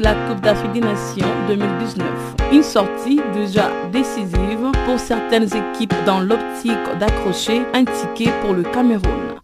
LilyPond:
<<
  \new Staff \with { instrumentName = "Grand piano" } { \time 6/8 \key bes \minor \tempo 4. = 51 <c bes c' f'>8 <c bes c' f'>8 <c bes c' f'>8 <c bes c' f'>8 <c bes c' f'>8 <c bes c' f'>8 | <bes des' aes'>8 <bes des' aes'>8 <bes des' aes'>8 <bes des' aes'>8 <bes des' aes'>8 <bes des' aes'>8 | <c' f' aes'>8 <c' f' aes'>8 <c' f' aes'>8 <c' f' aes'>8 <c' f' aes'>8 <c' f' aes'>8 | <bes des' aes'>8 <bes des' aes'>8 <bes des' aes'>8 <bes des' aes'>8 <bes des' aes'>8 <bes des' aes'>8 | }
  \new DrumStaff \with { instrumentName = "Drums" } \drummode { \time 6/8 <bd cymr>8 cymr8 cymr8 <cymr sn>8 cymr8 cymr8 | <bd cymr>8 cymr8 cymr8 <cymr sn>8 cymr8 <bd cymr>8 | <bd cymr>8 cymr8 cymr8 <cymr sn>8 cymr8 cymr8 | <bd cymr>8 cymr8 cymr8 <cymr sn>8 cymr8 <bd cymr>8 | }
>>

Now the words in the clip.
la Coupe d'Afrique des Nations 2019. Une sortie déjà décisive pour certaines équipes dans l'optique d'accrocher un ticket pour le Cameroun.